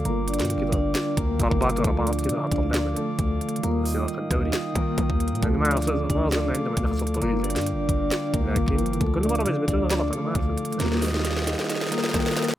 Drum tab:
HH |x-----------x--x--x--x--x-----------x-----------x-----------x-----------x-----------x---x---x---|x-----------x--x--x--x--x-----------x-----------x-----------x-----------x-----------x---x---x---|x-----------o-----------x-----------x-----------x-----------x-----------x-----------x---x---x---|x-----------x--x--x--x--x-----------x-----------x-----------x-----------x-----------x---x---x---|
SD |------------------o-----------------------------o-----------------------------------------------|------------------------------------------------o-----------------------------------------------|------------------------------------r-----------o-----------------------------------------------|------------------------------------------------o-----------------------------------------------|
BD |------------------------------------o-----------------------o-----------o-----o-----------------|o-----------------------------------o-----------------------------------o-----------------------|------------------------------------o-----------------------o-----------o-----o-----------------|o-----------------------------------o-----------------------------------o-----------------------|

HH |x-----------x--x--x--x--x-----------x-----------x-----------x-----------x-----------x---x---x---|x-----------x--x--x--x--x-----------x-----------x-----------x-----------x-----------x---x---x---|x-----------o-----------x-----------x-----------x-----------x-----------x-----------x---x-------|
SD |------------------o-----------------------------o-----------------------------------------------|------------------------------------------------o-----------------------------------------------|o--o--o--o--o--o--o--o--o--o--o--o--o--o--o--o--o--o--o--o--o--o--o--o--o--o--o--o--o--o--o-----|
BD |------------------------------------o-----------------------o-----------o-----o-----------------|o-----------------------------------o-----------------------------------o-----------------------|------------------------------------------------------------------------o-----------------------|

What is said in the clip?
حتكون كده ضربات ورا بعض كده هتطلعهم من من سباق الدوري. لأنه ما أص- ما أظن عندهم النفس الطويل ده يعني. لكن كل مرة بيثبتونا غلط. أنا ما أعرف الفريق الغريب ده شنو يعني.